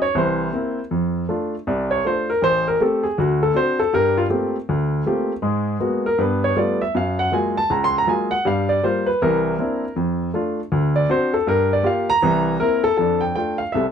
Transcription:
0.02 0.15 C#5 medium
0.15 0.47 C2 medium
0.15 0.48 E3 medium
0.15 0.81 C5 medium
0.53 0.78 A#3 medium
0.53 0.78 C4 medium
0.53 0.79 E4 medium
0.91 1.23 F2 medium
1.29 1.54 A3 medium
1.29 1.54 D4 medium
1.29 1.54 F4 medium
1.67 1.99 C2 medium
1.67 1.90 D5 medium
1.91 2.04 C#5 medium
2.05 2.30 A3 medium
2.05 2.30 D4 soft
2.05 2.30 F4 medium
2.05 2.28 C5 medium
2.30 2.42 A#4 medium
2.42 2.74 A1 medium
2.42 2.66 C5 loud
2.68 2.80 A#4 medium
2.81 3.05 A3 medium
2.81 3.05 C4 medium
2.81 3.06 G4 medium
2.81 3.03 A4 medium
3.03 3.17 G#4 medium
3.18 3.50 D2 medium
3.18 3.42 F#4 medium
3.43 3.55 A4 medium
3.55 3.80 C4 medium
3.55 3.80 D4 soft
3.55 3.80 F#4 medium
3.55 3.79 C5 loud
3.79 3.93 A4 medium
3.93 4.26 G2 medium
3.93 4.25 G3 medium
3.93 4.17 A#4 loud
4.18 4.25 F4 medium
4.30 4.55 A3 medium
4.30 4.55 A#3 medium
4.30 4.56 C4 medium
4.30 4.55 F4 medium
4.30 4.56 G4 medium
4.69 5.01 D2 medium
5.06 5.31 A3 medium
5.06 5.31 A#3 medium
5.06 5.31 C4 medium
5.06 5.31 F4 medium
5.06 5.32 G4 medium
5.42 5.75 G#2 medium
5.42 5.75 G#3 medium
5.80 6.06 G#3 medium
5.80 6.06 A#3 medium
5.80 6.06 B3 medium
5.80 6.06 F#4 medium
6.06 6.19 A#4 medium
6.18 6.51 G2 medium
6.18 6.51 B3 medium
6.18 6.43 B4 medium
6.44 6.57 C#5 medium
6.56 6.81 G3 medium
6.56 6.81 A3 medium
6.56 6.82 B3 medium
6.56 6.82 F4 medium
6.56 6.80 D5 medium
6.81 6.94 E5 medium
6.95 7.27 F#2 medium
6.95 7.19 F5 medium
7.19 7.32 F#5 medium
7.32 7.57 F#3 medium
7.32 7.57 G#3 medium
7.32 7.58 A#3 medium
7.32 7.58 F4 medium
7.32 7.56 G#5 medium
7.57 7.70 A5 loud
7.70 8.02 C#2 medium
7.70 7.83 A#5 medium
7.84 7.95 C6 loud
7.98 8.09 A#5 medium
8.07 8.32 F#3 medium
8.07 8.32 G#3 medium
8.07 8.33 A#3 medium
8.07 8.33 F4 medium
8.07 8.31 G#5 medium
8.31 8.44 F#5 medium
8.45 8.78 G2 medium
8.45 8.78 G3 medium
8.45 8.69 F5 medium
8.69 8.82 D5 medium
8.83 9.08 G3 medium
8.83 9.09 A#3 medium
8.83 9.09 F4 medium
8.83 9.06 C5 medium
9.06 9.20 B4 medium
9.22 9.54 C2 medium
9.22 9.54 E3 medium
9.22 9.93 A#4 medium
9.59 9.84 A#3 medium
9.59 9.84 C4 medium
9.59 9.84 D4 medium
9.59 9.84 E4 medium
9.96 10.28 F2 medium
10.34 10.59 A3 medium
10.34 10.59 D4 medium
10.34 10.59 F4 medium
10.72 11.04 D2 medium
10.96 11.09 D5 medium
11.09 11.34 C4 medium
11.09 11.35 D4 medium
11.09 11.35 F#4 medium
11.09 11.33 C5 medium
11.34 11.47 A4 medium
11.47 11.79 G2 medium
11.47 11.71 A#4 medium
11.73 11.85 D5 medium
11.83 12.09 A#3 medium
11.83 12.09 F4 medium
11.83 12.10 G4 medium
11.83 12.09 F5 medium
12.10 12.87 A#5 loud
12.22 12.55 C2 medium
12.22 12.55 E3 medium
12.60 12.86 A#3 medium
12.60 12.86 C4 medium
12.60 12.86 E4 medium
12.60 12.82 A#4 medium
12.84 12.96 A4 loud
12.97 13.31 F2 medium
12.97 13.36 D4 medium
12.97 13.22 A4 medium
13.21 13.34 G5 medium
13.35 13.61 A3 medium
13.35 13.62 D4 soft
13.35 13.61 F4 medium
13.35 13.58 G5 medium
13.58 13.73 F5 medium
13.72 13.92 C2 medium
13.72 13.92 C3 medium
13.72 13.92 A4 medium
13.72 13.92 E5 medium

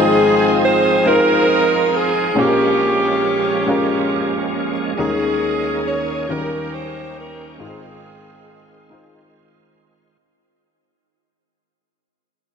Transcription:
0.00 2.33 G#1 medium
0.00 2.33 G#2 soft
0.00 2.32 F3 medium
0.00 0.79 G#3 medium
0.00 1.02 C4 medium
0.00 2.35 C4 medium
0.00 0.79 D#4 medium
0.00 2.32 D#4 soft
0.00 0.80 F4 medium
0.00 1.02 F4 medium
0.00 0.58 G#4 medium
0.00 2.32 G#4 medium
0.00 0.83 C5 medium
0.63 1.06 C5 medium
1.05 2.09 G#3 medium
1.05 2.09 D#4 medium
1.05 2.33 D#4 medium
1.05 2.10 F4 soft
1.05 2.33 F4 medium
1.05 1.94 A#4 medium
1.05 2.10 C5 medium
1.95 2.37 G#4 medium
2.35 4.94 A#1 soft
2.35 4.94 A#2 medium
2.35 4.94 F3 medium
2.35 3.39 G#3 medium
2.35 4.94 A#3 soft
2.35 3.40 C#4 medium
2.35 4.94 C#4 soft
2.35 4.51 C#4 medium
2.35 3.40 F4 medium
2.35 2.43 G4 soft
2.35 2.43 G#4 medium
2.39 4.97 G#3 medium
2.39 4.56 G4 medium
2.44 3.44 A#4 medium
3.66 4.70 G#3 medium
3.66 4.71 C#4 medium
3.66 4.71 F4 medium
3.66 4.72 A#4 medium
4.97 6.25 D#2 soft
4.97 6.28 D#3 medium
4.97 6.25 D#3 medium
4.97 5.04 G3 medium
4.97 6.28 A#3 medium
4.97 6.28 C#4 medium
4.97 6.02 C#4 medium
4.97 6.25 C#4 medium
4.97 6.02 D#4 medium
4.97 6.28 G#4 medium
4.97 5.82 G#4 medium
4.97 6.03 A#4 medium
5.04 6.05 G#3 medium
5.86 6.29 C#5 medium
6.28 7.56 D#2 medium
6.28 7.59 D#3 medium
6.28 7.57 D#3 medium
6.28 6.35 F#3 soft
6.28 7.60 A#3 soft
6.28 7.60 C#4 soft
6.28 7.33 C#4 medium
6.28 7.57 C#4 medium
6.28 7.33 D#4 soft
6.28 7.59 G4 medium
6.28 7.57 G4 medium
6.28 6.73 A#4 medium
6.28 7.34 A#4 medium
6.36 7.36 G3 medium
6.74 7.17 C5 medium
7.18 7.58 A#4 medium
7.58 10.17 G#1 medium
7.58 10.17 G#2 medium
7.58 10.17 D#3 medium
7.58 8.62 G#3 medium
7.58 10.17 G#3 soft
7.58 10.18 C4 soft
7.58 8.63 D#4 medium
7.58 8.63 F4 medium
7.58 10.18 F4 medium
7.58 7.67 A#4 medium
7.62 9.31 C4 medium
7.62 9.32 F4 soft
7.62 9.36 G#4 medium
7.68 8.67 C5 medium
8.90 9.94 G#3 medium
8.90 9.94 D#4 medium
8.90 9.94 F4 medium
8.90 9.95 C5 medium

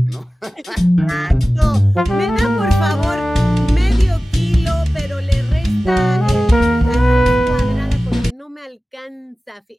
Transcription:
0.12 closed hi-hat soft
0.44 closed hi-hat soft
0.64 closed hi-hat soft
0.76 0.98 F3 medium
0.76 closed hi-hat soft
0.98 1.10 D#3 loud
1.09 1.29 D3 medium
1.09 closed hi-hat soft
1.30 1.41 C3 loud
1.41 1.61 A#2 medium
1.41 closed hi-hat soft
1.61 1.75 A2 medium
1.61 closed hi-hat soft
1.74 1.87 G2 medium
1.74 closed hi-hat soft
1.96 2.01 F3 medium
1.96 2.02 F4 medium
2.05 2.25 A#2 medium
2.05 2.28 G3 medium
2.05 kick soft
2.05 ride soft
2.10 2.30 G4 medium
2.26 2.38 A3 medium
2.26 2.40 A4 medium
2.26 muted upright bass stroke soft
2.38 2.69 A2 medium
2.38 2.60 A#3 medium
2.38 2.61 A#4 medium
2.38 kick soft
2.38 hi-hat pedal soft
2.38 ride medium
2.59 2.91 G3 medium
2.59 2.92 G4 medium
2.70 3.02 G2 medium
2.70 kick soft
2.70 hi-hat pedal medium
2.70 ride medium
2.91 3.85 D3 medium
2.91 3.86 D4 medium
2.91 ride soft
3.02 3.34 D2 medium
3.02 kick soft
3.02 ride medium
3.35 3.67 A#1 medium
3.35 kick soft
3.35 hi-hat pedal soft
3.35 ride medium
3.57 ride soft
3.68 4.00 A1 medium
3.68 kick soft
3.68 ride medium
3.79 snare soft
3.90 snare soft
4.00 4.19 G1 medium
4.00 kick soft
4.00 ride medium
4.22 muted upright bass stroke soft
4.33 4.64 A#1 medium
4.33 kick soft
4.33 hi-hat pedal medium
4.33 ride medium
4.54 kick medium
4.54 ride soft
4.66 4.97 D2 medium
4.66 kick soft
4.66 hi-hat pedal medium
4.66 ride medium
4.86 ride soft
4.98 5.29 F#2 medium
4.98 kick soft
4.98 ride soft
5.31 5.62 A#2 medium
5.31 kick soft
5.31 hi-hat pedal soft
5.31 ride medium
5.52 kick soft
5.64 5.82 G#2 medium
5.64 kick soft
5.64 ride medium
5.84 6.20 F#3 medium
5.84 6.23 F#4 medium
5.84 muted upright bass stroke soft
5.96 6.27 B2 medium
5.96 kick soft
5.96 ride medium
6.18 6.29 G#3 medium
6.18 6.31 G#4 medium
6.28 6.47 F#2 medium
6.28 6.48 G#3 medium
6.28 kick soft
6.28 hi-hat pedal medium
6.28 ride medium
6.34 6.50 G#4 medium
6.48 6.80 A#3 medium
6.48 6.81 A#4 medium
6.48 muted upright bass stroke soft
6.48 kick medium
6.48 ride medium
6.60 6.92 D#2 medium
6.60 hi-hat pedal medium
6.81 7.76 B3 medium
6.81 kick soft
6.86 7.77 B4 loud
6.93 7.25 B1 medium
6.93 kick soft
6.93 ride soft
7.26 7.38 A1 medium
7.26 kick soft
7.26 hi-hat pedal soft
7.26 ride medium
7.36 7.47 F#1 soft
7.47 7.57 D#1 medium
7.47 ride soft
7.58 7.90 G#1 medium
7.58 kick soft
7.58 ride medium
7.91 8.22 A#1 medium
7.91 kick soft
7.91 ride soft
8.12 snare soft
8.23 8.31 A1 medium
8.23 kick soft
8.23 hi-hat pedal medium
8.23 ride medium

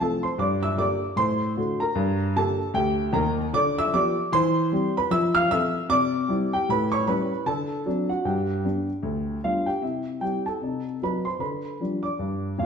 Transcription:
0.00 0.21 F3 medium
0.00 0.21 A3 soft
0.00 0.22 C4 medium
0.00 0.23 A4 medium
0.00 0.23 A5 medium
0.23 0.39 C5 medium
0.23 0.39 C6 medium
0.38 0.72 G2 medium
0.38 0.62 D5 medium
0.38 0.63 D6 medium
0.63 0.78 E5 medium
0.63 0.78 E6 medium
0.77 0.99 D3 soft
0.77 0.99 A#3 soft
0.77 1.00 G4 medium
0.77 1.16 D5 medium
0.77 1.18 D6 medium
1.16 1.50 A2 medium
1.16 1.77 C5 medium
1.16 1.80 C6 loud
1.57 1.79 D3 medium
1.57 1.79 A3 medium
1.57 1.79 F#4 medium
1.80 2.32 A#4 medium
1.80 2.35 A#5 medium
1.95 2.29 G2 medium
2.36 2.58 D3 medium
2.36 2.58 A#3 medium
2.36 2.58 G4 medium
2.36 2.73 A4 medium
2.36 2.75 A5 medium
2.74 3.08 D2 medium
2.74 3.12 G4 medium
2.74 3.14 G5 loud
3.13 3.45 D#2 medium
3.13 3.45 D#3 medium
3.13 3.36 A#4 medium
3.13 3.37 A#5 medium
3.53 3.87 D3 medium
3.53 3.76 D5 medium
3.53 3.77 D6 loud
3.78 3.93 E5 medium
3.78 3.93 E6 loud
3.93 4.14 F3 medium
3.93 4.15 B3 medium
3.93 4.15 G4 medium
3.93 4.30 D5 medium
3.93 4.32 D6 loud
4.32 4.66 E3 loud
4.32 4.92 C5 medium
4.32 4.95 C6 loud
4.72 4.93 G3 medium
4.72 4.93 C4 medium
4.72 4.94 G4 medium
4.97 5.11 B4 medium
4.97 5.12 B5 medium
5.10 5.44 F3 medium
5.10 5.33 E5 medium
5.10 5.34 E6 loud
5.35 5.50 F5 medium
5.35 5.50 F6 loud
5.50 5.72 F3 medium
5.50 5.72 C4 medium
5.50 5.73 A4 medium
5.50 5.88 E5 medium
5.50 5.90 E6 loud
5.89 6.22 C3 loud
5.89 6.49 D5 medium
5.89 6.52 D6 loud
6.28 6.50 G3 medium
6.28 6.51 C4 medium
6.28 6.51 E4 medium
6.53 6.68 G4 medium
6.53 6.68 G5 medium
6.69 7.02 A2 medium
6.69 6.92 B4 medium
6.69 6.92 B5 loud
6.92 7.07 C#5 medium
6.92 7.07 C#6 medium
7.07 7.28 G3 medium
7.07 7.28 C#4 medium
7.07 7.29 E4 medium
7.07 7.44 B4 medium
7.07 7.46 B5 medium
7.46 7.79 D3 medium
7.46 8.06 A4 medium
7.46 8.09 A5 medium
7.86 8.07 F#3 soft
7.86 8.08 C4 medium
7.86 8.08 D4 medium
8.09 8.25 F#4 medium
8.09 8.25 F#5 medium
8.25 8.58 G2 medium
8.25 9.64 G4 medium
8.25 9.65 G5 medium
8.64 8.86 G3 soft
8.64 8.86 B3 soft
8.64 8.86 D4 medium
9.03 9.36 D2 medium
9.43 9.65 G3 soft
9.43 9.65 B3 soft
9.43 9.66 D4 soft
9.43 9.66 F4 medium
9.43 9.67 F5 medium
9.66 9.81 G4 medium
9.66 9.82 G5 medium
9.81 10.15 C3 soft
9.81 10.20 E4 soft
9.81 10.22 E5 medium
10.20 10.43 G3 soft
10.20 10.42 C4 soft
10.20 10.43 E4 soft
10.20 10.44 G4 medium
10.20 10.45 G5 medium
10.46 10.98 A4 soft
10.46 11.01 A5 medium
10.61 10.95 C3 medium
10.61 10.85 D#4 soft
11.02 11.23 F#3 soft
11.02 11.23 C4 soft
11.02 11.24 D#4 soft
11.02 11.24 B4 medium
11.02 11.26 B5 medium
11.25 11.40 C5 soft
11.25 11.40 C6 medium
11.39 11.73 D3 medium
11.39 12.00 B4 soft
11.39 12.03 B5 medium
11.80 12.02 F3 soft
11.80 12.02 G3 soft
11.80 12.02 D4 soft
12.03 12.55 D5 medium
12.03 12.58 D6 medium
12.19 12.53 G2 medium
12.58 12.65 D#1 medium
12.58 12.65 D#2 medium
12.58 12.65 F4 medium
12.58 12.65 F5 medium

